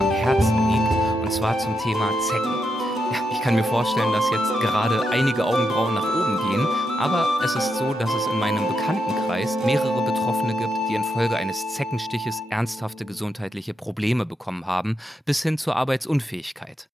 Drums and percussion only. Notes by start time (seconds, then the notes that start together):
0.24 bodhran
0.31 bodhran
0.38 bodhran
0.58 bodhran
0.74 bodhran
0.91 bodhran
1.27 bodhran
1.35 bodhran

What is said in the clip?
am Herzen liegt, und zwar zum Thema Zecken. Ja, ich kann mir vorstellen, dass jetzt gerade einige Augenbrauen nach oben gehen, aber es ist so, dass es in meinem Bekanntenkreis mehrere Betroffene gibt, die infolge eines Zeckenstiches ernsthafte gesundheitliche Probleme bekommen haben, bis hin zur Arbeitsunfähigkeit.